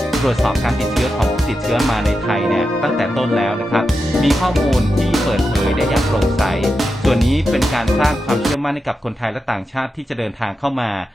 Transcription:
Already playing: string section D#5 G5 C6 D#6
0.13 upright bass A#1, snare, clap, closed hi-hat, tambourine
0.38 upright bass B1, grand piano C4 D#4 G4 D5, kick, closed hi-hat, tambourine
0.54 upright bass C2, grand piano C3, tonewheel organ G#3 C4 D#4, string section G#5, kick, closed hi-hat, tambourine
0.68 snare
0.79 upright bass D2, grand piano C4 D#4 G#4 D#5, tonewheel organ C4 D#4 G#4, closed hi-hat, tambourine
0.96 upright bass D#2, kick, snare, clap, closed hi-hat, tambourine
1.21 tonewheel organ G#3 C4 D#4 A#4, grand piano C4 D#4 G#4 F5, kick, closed hi-hat, tambourine
1.38 upright bass G#1, kick, closed hi-hat, tambourine
1.63 grand piano C4 D#4 G#4 D#5, tonewheel organ D#4 A#4, closed hi-hat, tambourine
1.80 upright bass G#1, snare, clap, closed hi-hat, tambourine
2.04 upright bass A1, grand piano C4 D#4 G#4 D#5, kick, closed hi-hat, tambourine
2.22 grand piano A#2, tonewheel organ F3 A#3 D#4 F4 C5, string section D#5 F5 A#5 D#6
2.46 grand piano A#3 D#4 F4 D#5
2.88 grand piano A#3 D#4 F4 D#5, tonewheel organ F4 A#4 D5
3.05 grand piano A#2, tonewheel organ F3 A#3 D4, string section D5 D6
3.30 grand piano A#3 D4 F4 D5
3.72 grand piano A#3 D4 F4 D5
3.88 upright bass D#2, grand piano D#3, tonewheel organ F3 G3 D4, kick, crash, tambourine
4.13 upright bass C2, grand piano A#3 D4 D#4 G4 D5, closed hi-hat, tambourine
4.30 upright bass A#1, kick, snare, clap, closed hi-hat, tambourine
4.55 grand piano A#3 D4 D#4 G4 D5, tonewheel organ B3 D4 G4, kick, closed hi-hat, tambourine
4.71 upright bass G1, grand piano G2, tonewheel organ F3 B3 D4, kick, closed hi-hat, tambourine
4.96 grand piano B3 D4 F4 G4 D5, closed hi-hat, tambourine
5.13 upright bass A#1, tonewheel organ B4, snare, clap, closed hi-hat, tambourine
5.37 upright bass B1, grand piano B3 D4 F4 G4 F5, tonewheel organ B4, kick, closed hi-hat, tambourine
5.54 upright bass C2, grand piano C3, tonewheel organ D#3 A#3 D4 D#4 G4 C5, kick, closed hi-hat, tambourine
5.79 upright bass A#1, grand piano A#3 C4 D#4 G4 C5, tonewheel organ D#4 G4 A#4, closed hi-hat, tambourine
5.96 upright bass G1, kick, snare, clap, closed hi-hat, tambourine
6.21 grand piano A#3 C4 D#4 G4 A#4, kick, closed hi-hat, tambourine
6.38 upright bass C2, grand piano C3, tonewheel organ G#3 A#3 E4, kick, closed hi-hat, tambourine
6.62 grand piano G#3 C4 E4 G4 A#4 E5, closed hi-hat, tambourine
6.79 upright bass G#1, grand piano G5, snare, clap, closed hi-hat, tambourine
7.04 grand piano G#3 C4 E4 G4 C5 G#5, kick, snare, closed hi-hat, tambourine
7.21 upright bass F1, kick, closed hi-hat, tambourine
7.45 upright bass C2, grand piano G#3 C4 D#4 F4 C5, closed hi-hat, tambourine
7.62 upright bass A#1, kick, snare, clap, closed hi-hat, tambourine
7.87 tonewheel organ G3 G#3 C4 D#4 G#4, grand piano G#3 C4 D#4 F4 C5, kick, closed hi-hat, tambourine
8.04 upright bass G#1, kick, closed hi-hat, tambourine
8.28 grand piano G#3 C4 D#4 F4 A#4, tonewheel organ A#4, closed hi-hat, tambourine
8.45 upright bass G#1, tonewheel organ C5, snare, clap, closed hi-hat, tambourine

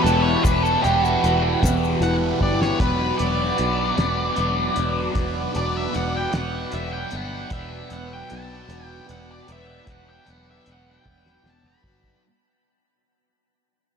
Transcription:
Already playing: harmonium G3 B3 E4 B4
0.03 picked electric bass E1, distorted electric guitar B2 E3, lead electric guitar A4, closed hi-hat
0.07 distorted electric guitar E2, shaker
0.22 lead electric guitar C#5
0.43 picked electric bass E1, distorted electric guitar E2 B2 E3, lead electric guitar B4, kick, closed hi-hat, shaker
0.63 lead electric guitar A4, shaker
0.82 picked electric bass E1, distorted electric guitar E2 B2 E3, lead electric guitar G4, closed hi-hat
0.86 shaker
1.02 lead electric guitar F#4, shaker
1.22 picked electric bass E1, distorted electric guitar E2 B2 E3, closed hi-hat
1.26 shaker
1.62 picked electric bass E1, distorted electric guitar E2 B2 E3, kick, snare, closed hi-hat, shaker
1.84 shaker
2.01 picked electric bass E1, distorted electric guitar E2 B2 E3, lead electric guitar F#5, closed hi-hat
2.40 picked electric bass G1, distorted electric guitar E2 B2 E3, lead electric guitar D5, kick
2.62 lead electric guitar C#5, snare
2.78 picked electric bass E1, distorted electric guitar B2 F#3 B3, harmonium B3 D4 B4, lead electric guitar B4, kick, closed hi-hat
3.18 picked electric bass E1, distorted electric guitar B2 F#3 B3, lead electric guitar D5, closed hi-hat
3.57 picked electric bass B1, distorted electric guitar B2 F#3 B3, closed hi-hat
3.96 picked electric bass E1, distorted electric guitar B2 F#3 B3, snare, closed hi-hat
4.35 picked electric bass E1, distorted electric guitar B2 F#3 B3, closed hi-hat
4.74 picked electric bass E1, distorted electric guitar B2 F#3 B3, closed hi-hat
5.12 picked electric bass E1, distorted electric guitar B2 F#3 B3, kick, closed hi-hat
5.54 picked electric bass E1, distorted electric guitar B2 F#3 B3, lead electric guitar D5, closed hi-hat
5.77 lead electric guitar E5
5.92 picked electric bass E1, distorted electric guitar B2 F#3 B3, lead electric guitar F#5, closed hi-hat
6.17 lead electric guitar G5
6.31 picked electric bass E1, distorted electric guitar B2 F#3 B3, lead electric guitar F#5, snare, closed hi-hat
6.72 picked electric bass E1, distorted electric guitar B2 F#3 B3, lead electric guitar E5, closed hi-hat
6.93 lead electric guitar G5
7.11 picked electric bass G1, distorted electric guitar B2 F#3 B3, closed hi-hat
7.16 lead electric guitar F#5
7.50 picked electric bass E1, distorted electric guitar B2 F#3 B3, lead electric guitar E5, kick, closed hi-hat
7.89 picked electric bass E1, distorted electric guitar B2 F#3 B3, lead electric guitar F#5, closed hi-hat
8.13 lead electric guitar G5
8.29 picked electric bass B1, distorted electric guitar B2 F#3 B3, lead electric guitar A5, closed hi-hat
8.68 picked electric bass E1, distorted electric guitar B2 F#3 B3, closed hi-hat
8.85 lead electric guitar G5
9.07 picked electric bass E1, distorted electric guitar B2 F#3 B3, lead electric guitar F#5, closed hi-hat
9.31 lead electric guitar D5
9.47 picked electric bass E1, distorted electric guitar B2 F#3 B3, closed hi-hat
9.52 lead electric guitar E5
9.85 picked electric bass E1, distorted electric guitar B2 F#3 B3, kick, closed hi-hat
9.90 lead electric guitar F#5
10.09 lead electric guitar G5
10.25 picked electric bass E1, distorted electric guitar B2 F#3 B3, closed hi-hat
10.31 lead electric guitar F#5
10.50 lead electric guitar E5
10.64 picked electric bass E1, distorted electric guitar B2 F#3 B3, closed hi-hat
10.72 lead electric guitar F#5
10.91 lead electric guitar G5
11.04 picked electric bass E1, distorted electric guitar B2 F#3 B3, kick, high tom
11.26 snare
11.43 picked electric bass E1, distorted electric guitar B2 F#3 B3, snare
11.50 lead electric guitar A5
11.64 lead electric guitar B5, mid tom
11.82 picked electric bass G1, distorted electric guitar B2 F#3 B3, kick
12.04 kick

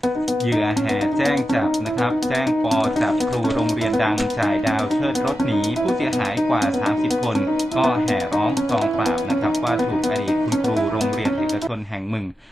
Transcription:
0.03 string section G#3 D#4 B4, felt piano B3, closed hi-hat
0.15 felt piano D#4
0.28 felt piano B3, closed hi-hat
0.40 closed hi-hat
0.52 felt piano D#4, closed hi-hat
0.76 felt piano C#4, closed hi-hat
0.89 felt piano B3, closed hi-hat
1.01 felt piano D#4, closed hi-hat
1.13 felt piano D#4
1.25 felt piano B3, closed hi-hat
1.37 closed hi-hat
1.49 felt piano C#4, closed hi-hat
1.61 felt piano D#4
1.74 closed hi-hat
1.86 felt piano E4, closed hi-hat
1.98 felt piano B3, closed hi-hat
2.10 felt piano D#4
2.22 felt piano B3, closed hi-hat
2.35 closed hi-hat
2.46 felt piano D#4, closed hi-hat
2.71 felt piano C#4, closed hi-hat
2.83 felt piano B3, closed hi-hat
2.96 felt piano D#4, closed hi-hat
3.08 felt piano D#4
3.20 felt piano B3, closed hi-hat
3.33 closed hi-hat
3.44 felt piano C#4, closed hi-hat
3.56 felt piano D#4
3.69 closed hi-hat
3.81 felt piano E4, closed hi-hat
3.93 felt piano B3, closed hi-hat
4.06 felt piano D#4
4.17 felt piano B3, closed hi-hat
4.30 closed hi-hat
4.42 felt piano D#4, closed hi-hat
4.66 felt piano C#4, closed hi-hat
4.79 felt piano B3, closed hi-hat
4.91 felt piano D#4, closed hi-hat
5.03 felt piano D#4
5.15 felt piano B3, closed hi-hat
5.28 closed hi-hat
5.40 felt piano C#4, closed hi-hat
5.52 felt piano D#4
5.64 closed hi-hat
5.76 felt piano E4, closed hi-hat
5.88 felt piano B3, closed hi-hat
6.00 felt piano D#4
6.13 felt piano B3, closed hi-hat
6.25 closed hi-hat
6.37 felt piano D#4, closed hi-hat
6.62 felt piano C#4, closed hi-hat
6.73 felt piano B3, closed hi-hat
6.86 felt piano D#4, closed hi-hat
6.98 felt piano D#4
7.10 felt piano B3, closed hi-hat
7.23 closed hi-hat
7.35 felt piano C#4, closed hi-hat
7.47 felt piano D#4
7.59 closed hi-hat
7.71 felt piano E4, closed hi-hat
7.84 string section E3 C#4, felt piano B3, closed hi-hat
7.96 felt piano D#4
8.08 felt piano B3, closed hi-hat
8.20 closed hi-hat
8.32 felt piano D#4, closed hi-hat
8.57 felt piano C#4, closed hi-hat
8.69 felt piano B3, closed hi-hat
8.81 felt piano E4, closed hi-hat
8.94 felt piano E4
9.06 felt piano B3, closed hi-hat
9.18 closed hi-hat
9.30 felt piano C#4, closed hi-hat
9.42 felt piano D#4
9.55 closed hi-hat
9.67 felt piano E4, closed hi-hat
9.79 felt piano B3, string section D#4, closed hi-hat
9.91 felt piano D#4
10.03 felt piano B3, closed hi-hat
10.16 closed hi-hat
10.28 felt piano D#4, closed hi-hat
10.52 felt piano C#4, closed hi-hat
10.64 felt piano B3, closed hi-hat
10.76 felt piano E4, closed hi-hat
10.89 felt piano E4
11.01 felt piano B3, closed hi-hat
11.13 closed hi-hat
11.25 felt piano C#4, closed hi-hat
11.38 felt piano D#4
11.49 closed hi-hat
11.62 felt piano E4, closed hi-hat

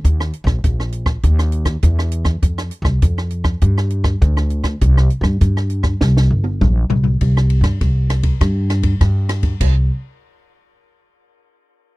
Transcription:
0.04 upright bass D#2, kick, closed hi-hat
0.20 cross-stick
0.33 closed hi-hat
0.44 upright bass A#1, kick, cross-stick
0.64 upright bass A#1, kick, closed hi-hat
0.80 cross-stick
0.92 closed hi-hat
1.06 kick, cross-stick
1.23 upright bass D#2, kick, closed hi-hat
1.39 cross-stick, closed hi-hat
1.52 closed hi-hat
1.65 kick, cross-stick, closed hi-hat
1.83 upright bass E2, kick, closed hi-hat
1.99 cross-stick
2.12 closed hi-hat
2.25 kick, cross-stick
2.42 upright bass F2, kick, closed hi-hat
2.58 cross-stick, closed hi-hat
2.71 closed hi-hat
2.82 upright bass C2, kick, cross-stick
3.02 upright bass F2, kick, closed hi-hat
3.18 cross-stick
3.31 closed hi-hat
3.44 kick, cross-stick
3.61 upright bass G2, kick, closed hi-hat
3.78 cross-stick
3.90 closed hi-hat
4.04 kick, cross-stick
4.22 upright bass D2, kick, closed hi-hat
4.37 cross-stick
4.50 closed hi-hat
4.64 kick, cross-stick, closed hi-hat
4.81 upright bass C2, kick, closed hi-hat
4.97 cross-stick
5.10 closed hi-hat
5.21 upright bass G2, kick, cross-stick
5.41 upright bass G2, kick, closed hi-hat
5.57 cross-stick
5.70 closed hi-hat
5.83 kick, cross-stick
6.01 upright bass C2, kick, snare
6.17 snare
6.31 upright bass G1
6.44 high tom
6.61 upright bass A#1, kick, mid tom
6.90 upright bass C2, floor tom
7.04 floor tom
7.21 upright bass C2, kick, ride
7.37 cross-stick
7.50 ride
7.61 upright bass G2, kick, cross-stick, ride
7.81 upright bass C2, kick, ride
8.10 cross-stick, ride
8.23 kick, ride
8.41 upright bass G2, kick, cross-stick, ride
8.70 cross-stick, ride
8.83 kick, ride
9.01 upright bass G2, kick, cross-stick, ride
9.29 cross-stick, ride
9.43 kick, ride
9.61 upright bass C2, kick, crash

